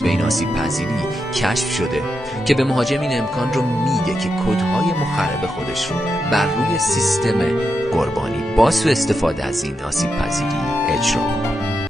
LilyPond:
<<
  \new Staff \with { instrumentName = "Violin" } { \time 6/8 \key c \major \tempo 4. = 61 b''4. g''4. | e''8 fis''8 g''8 a''4. | d''16 e''16 fis''16 g''16 a''8 b''16 a''16 g''16 fis''16 e''8 | \key d \minor d''16 e''16 f''16 g''16 a''8 bes''16 a''16 g''16 f''16 e''8 |
cis''2~ cis''8 r8 | d''16 e''16 f''16 g''16 a''8 bes''16 a''16 g''16 f''16 e''8 | }
  \new Staff \with { instrumentName = "Violin" } { \time 6/8 \key c \major r2. | g'16 a'16 b'16 c''16 d''8 e''16 d''16 c''16 b'16 a'8 | fis'4. fis'4. | \key d \minor a'4. bes'4. |
a'2~ a'8 r8 | f'4. g'4. | }
  \new Staff \with { instrumentName = "Viola" } { \time 6/8 \key c \major d'8 e'8 fis'8 g'16 a'16 fis'16 g'16 a'16 b'16 | r2. | r2. | \key d \minor a'4. g'4. |
a'8 f'8 e'8 cis'16 d'16 e'16 f'16 g'16 a'16 | d'4. d'4. | }
  \new Staff \with { instrumentName = "Cello" } { \clef bass \time 6/8 \key c \major g,16 a,16 b,16 c16 d8 b,4. | c8 a,8 b,8 c8 d8 e8 | fis4. d8 b,8 c8 | \key d \minor f8 d8 a,8 g,8 bes,8 c8 |
a,2~ a,8 r8 | f8 d8 c8 bes,8 a,8 g,8 | }
>>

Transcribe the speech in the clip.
به این آسیب پذیری کشف شده که به مهاجم این امکان رو میده که کدهای مخرب خودش رو بر روی سیستم قربانی با سو استفاده از این آسیب پذیری اجرا بکنه.